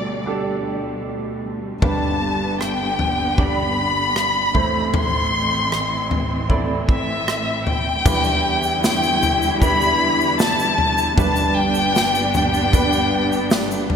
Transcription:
Already playing: D2 B2 D3 G3 D4 G4 A4 D5
0.26 D4 G4 A4
1.82 G1 G2 D3 B3 D4 G4 B4 A5, kick, floor tom
2.61 G5, cross-stick
2.99 floor tom
3.37 D4 G4 D5 B5, kick, floor tom
4.16 cross-stick
4.54 A1 A2 E3 C4 E4 A4 C5, kick, floor tom
4.94 C6, floor tom
5.72 cross-stick
6.11 floor tom
6.49 E4 A4 D5, kick, floor tom
6.89 E5, kick
7.28 cross-stick
7.67 G5, floor tom
8.05 E2 D3 E3 G3 D4 E4 G4 B4, kick, floor tom, crash, shaker
8.24 shaker
8.63 shaker
8.84 G5, snare, shaker
9.03 shaker
9.23 floor tom, shaker
9.42 shaker
9.61 D4 E4 G4 B4 B5, kick, floor tom, shaker
9.81 shaker
10.21 shaker
10.39 A5, snare, shaker
10.59 shaker
10.78 floor tom
10.98 shaker
11.17 G1 G2 G3 B3 D4 G4 B4 A5, kick, floor tom, shaker
11.36 shaker
11.58 G5
11.75 shaker
11.96 snare, shaker
12.15 shaker
12.34 G5, floor tom, shaker
12.54 shaker
12.73 D4 G4 B4, kick, floor tom, shaker
12.93 shaker
13.32 shaker
13.51 snare, shaker
13.71 shaker
13.90 floor tom

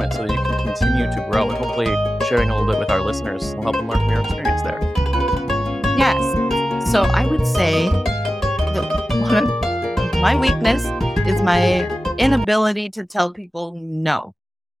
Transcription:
Already playing: C4 G#4 C5 D#5
0.00 F5
0.11 G#4 C5 D#5 F5
0.16 F5
0.29 C2 C4 C5
0.37 C5
0.45 G#4 C5
0.49 C5 D#5
0.59 C5
0.65 G#4 C5 D#5
0.81 A#1 A#3 G5
0.99 G4 C#5 D#5
1.17 G4 C#5 D#5
1.33 A#1 A#3 A#4
1.41 A#4
1.50 G4 A#4 C#5 D#5
1.55 A#4
1.63 A#4
1.68 G4 C#5 D#5
1.73 A#4
1.85 G#1 G#3 D#5
2.05 G#4 C#5 D#5
2.20 G#4 C#5 D#5
2.37 G#1 G#3 C5
2.58 G#4 A#4 C5
2.72 G#4 A#4 C5 D#5
2.88 C#2 C#3 C#5
3.08 C#4 F4 G#4
3.24 C#4 F4 G#4
3.42 C#2 G#3
3.62 C#4 F4 G#4
3.73 C5
3.79 C#4 F4 G#4
3.91 G#1 G#3 A#4
4.00 A#4
4.09 A#4
4.13 D#4 G#4 A#4 C5
4.24 A#4
4.30 G#2 D#4 G#4 A#4 C5
4.45 D#2 D#3 G#4
4.64 D#4 G#4 C5
4.81 D#2 D#4 G#4 C5
4.95 C#2 C#3 B4
5.06 B4
5.13 B3 C#4 F4 B4
5.20 B4
5.28 B3 F4 B4
5.32 C#3 C#4
5.37 B4
5.48 G#1 G#3 C#5
5.65 B3 C#4 F4
5.83 G#1 B3 C#4 F4 C#5
5.98 C#2 C#3 C5
6.18 A#3 C#4 F#4
6.34 C#3 A#3 C#4 F#4
6.50 C#2 C#3 A#4
6.71 A#3 C#4 F#4
6.86 A#1 A#3 C#4 F#4
6.95 D#5
7.03 B1 B2 C#5
7.24 B3 D#4 A#4
7.38 B2 B3 D#4 A#4
7.55 F#2 F#3 D#5
7.64 D#5
7.73 B3 D#4 D#5
7.77 A#4 D#5
7.87 F#2 D#5
7.91 B3 D#4 A#4 D#5
8.06 G#1 G#3 F5
8.25 G4 G#4 C5 D#5
8.42 G#2 G4 G#4 C5 C#5
8.58 D#2 D#3 D#5
8.67 D#5
8.78 G4 G#4 C5 D#5
8.82 D#5
8.90 D#5
8.94 D#2 G4 G#4 C5 D#5
9.09 A#1 A#3 D5
9.30 G#4 A#4 D5
9.45 A#2 G#4 A#4 D5
9.61 F2 F3 F5
9.82 G#4 A#4 D5
9.97 A#1 G#4 A#4 C5 D5
10.13 D#2 D#3 A#4
10.34 D#4 F4 G4
10.47 D#3 D#4 F4 G4 C#5
10.64 A#1 A#3 C5
10.84 D#4 F4 G4
11.01 A#1 D#4 F4 G4 A#4
11.16 G#1 G#3 G#4
11.25 G#4
11.31 G#4
11.36 F4 G#4 C5
11.47 G#4
11.52 G#2 F4 G#4 C5
11.62 G#4
11.69 D#2 D#3 G#4
11.79 G#4
11.90 F4 G#4 C5
12.05 D#2 F4 G#4 C5
12.21 G#1 G#3 A#4
12.29 A#4
12.37 A#4
12.41 D#4

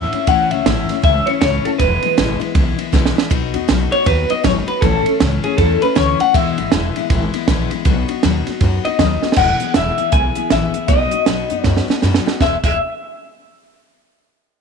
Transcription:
Already playing: E2 A2 E3 A3 C#4 E4 E5
0.12 A3 C#4 E4, muted upright bass stroke, ride
0.27 A1 A2 E3 A3 C#4 E4 F#5, kick, ride
0.51 C#2 A3 C#4 E4 E5, ride
0.66 A1 A2 E3 A3 C#4 E4, snare, ride
0.89 A3 C#4 E4, muted upright bass stroke, snare, ride
1.02 C#2 E3 A3 C#4 E4 E5, kick, ride
1.26 A3 C#4 E4 C#5, muted upright bass stroke, ride
1.41 C#2 A2 E3 A3 C#4 E4 C#5, kick, snare, ride
1.65 A3 C#4 E4 A4, ride
1.78 E1 E2 B2 E3 G#3 B3 E4 B4, kick, ride
2.02 E3 G#3 B3 E4, ride
2.17 G#1 E2 B2 E3 G#3 B3 E4, snare, ride
2.40 E3 G#3 B3 E4, muted upright bass stroke, ride
2.55 B1 E3 G#3 B3 E4, kick, ride
2.78 E3 G#3 B3 E4, muted upright bass stroke, ride
2.92 B1 E2 B2 E3 G#3 B3 E4, kick, snare
3.05 snare
3.16 E3 G#3 B3 E4, snare
3.30 B1 B2 F#3 B3 D#4 F#4, kick, ride
3.54 D#2 B3 D#4 F#4, ride
3.68 B1 B2 F#3 B3 D#4 F#4, snare, ride
3.91 B3 D#4 F#4 C#5, muted upright bass stroke, ride
4.04 D#2 F#3 B3 D#4 F#4 B4, kick, ride
4.29 B3 D#4 F#4 D#5, muted upright bass stroke, ride
4.44 G#1 B2 F#3 B3 D#4 F#4 C#5, kick, snare, ride
4.67 B3 D#4 F#4 B4, ride
4.81 A1 A2 E3 A3 C#4 E4 A4, kick, ride
5.06 A3 C#4 E4, muted upright bass stroke, ride
5.20 C#2 A2 E3 A3 C#4 E4, snare, ride
5.44 A3 C#4 E4 G#4, ride
5.58 E2 E3 A3 C#4 E4 A4, kick, ride
5.82 A3 C#4 E4 B4, ride
5.95 D2 A2 E3 A3 C#4 E4 C#5, kick, snare, ride
6.19 A3 C#4 E4 F#5, muted upright bass stroke, ride
6.34 E1 E2 B2 E3 G#3 B3 E4 E5, kick, ride
6.58 G#1 E3 G#3 B3 E4, ride
6.72 E1 E2 B2 E3 G#3 B3 E4, snare, ride
6.96 E3 G#3 B3 E4, ride
7.10 G#1 E3 G#3 B3 E4, kick, ride
7.34 E3 G#3 B3 E4, muted upright bass stroke, ride
7.48 A#1 E2 B2 E3 G#3 B3 E4, kick, snare, ride
7.71 E3 G#3 B3 E4, ride
7.85 B1 B2 F#3 B3 D#4 F#4, kick, ride
8.08 B3 D#4 F#4, ride
8.23 D#2 B2 F#3 B3 D#4 F#4, snare, ride
8.47 B3 D#4 F#4, muted upright bass stroke, snare, ride
8.61 F#2 F#3 B3 D#4 F#4, kick, ride
8.85 B3 D#4 F#4 D#5, muted upright bass stroke, ride
8.99 D#2 B2 F#3 B3 D#4 F#4, kick, snare, ride
9.22 B3 D#4 F#4, muted upright bass stroke, snare
9.32 snare
9.36 E1 E2 B2 E3 B3 E4 G#4 F#5, kick, crash
9.60 E3 B3 E4 G#4, muted upright bass stroke, closed hi-hat
9.74 E1 E2 B2 E3 B3 E4 G#4 E5, snare, closed hi-hat
9.98 E3 B3 E4 G#4, muted upright bass stroke, closed hi-hat
10.12 B1 E3 B3 E4 G#4 G#5, kick, closed hi-hat
10.35 E3 B3 E4 G#4, closed hi-hat
10.50 A1 E2 B2 E3 B3 E4 G#4 E5, snare, closed hi-hat
10.74 B3 E4 G#4, muted upright bass stroke, closed hi-hat
10.88 B1 B2 F#3 B3 D#4 F#4 D#5, kick, closed hi-hat
11.11 B3 D#4 F#4, muted upright bass stroke, closed hi-hat
11.26 B1 B2 F#3 B3 D#4 F#4, snare, closed hi-hat
11.50 F#2 B3 D#4 F#4, closed hi-hat
11.64 F#2 F#3 B3 D#4 F#4 C#5, kick, snare
11.77 snare
11.88 B3 D#4 F#4, muted upright bass stroke, snare
12.02 F#2 B2 F#3 B3 D#4 F#4, snare
12.14 snare
12.26 B3 D#4 F#4, muted upright bass stroke, snare
12.41 E1 E2 B2 E3 G#3 B3 G#4 E5, kick, snare
12.63 E1 E2 B2 E3 G#3 B3 G#4 E5, kick, crash

